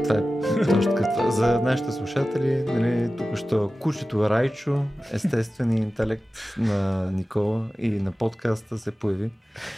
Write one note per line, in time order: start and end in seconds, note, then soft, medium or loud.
0.00 0.63 D3 medium
0.00 0.33 A#3 medium
0.00 0.33 F4 medium
0.00 0.33 A4 medium
0.00 0.37 F5 medium
0.43 0.66 C5 medium
0.67 1.65 G3 medium
0.67 0.99 A#3 medium
0.67 0.99 F4 medium
0.67 0.99 A4 medium
0.67 0.84 A#4 medium
0.86 1.01 D5 medium
1.03 1.18 F5 medium
1.17 2.13 A#3 medium
1.17 2.14 F4 soft
1.17 2.14 A4 medium
1.17 1.42 A5 medium
1.43 2.14 F5 medium
1.68 2.66 D3 medium
2.17 2.51 A#3 medium
2.17 2.51 F4 medium
2.17 2.52 A4 medium
2.67 3.66 F3 medium
2.67 3.14 A3 medium
2.67 3.14 D#4 soft
2.67 3.14 G4 medium
3.19 3.90 A3 medium
3.19 3.90 D#4 medium
3.19 3.90 G4 medium
3.69 4.67 C3 medium
3.95 4.66 A3 medium
3.95 4.66 D#4 medium
3.95 4.66 G4 medium
4.47 4.70 D5 medium
4.71 5.69 F3 medium
4.71 5.16 A3 medium
4.71 5.17 D#4 medium
4.71 5.17 G4 medium
4.71 4.96 D#5 medium
4.99 5.21 E5 medium
5.21 5.92 A3 soft
5.21 5.92 D#4 soft
5.21 5.93 G4 medium
5.21 5.47 F5 medium
5.49 6.57 A5 medium
5.71 6.69 C3 medium
5.97 6.43 A3 medium
5.97 6.43 D#4 medium
5.97 6.43 G4 medium
6.48 6.68 A3 medium
6.48 6.68 D#4 medium
6.48 6.69 G4 medium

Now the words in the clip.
Това е точно като За нашите слушатели, нали, тук що кучето Райчо, естествен интелект на Никола и на подкаста се появи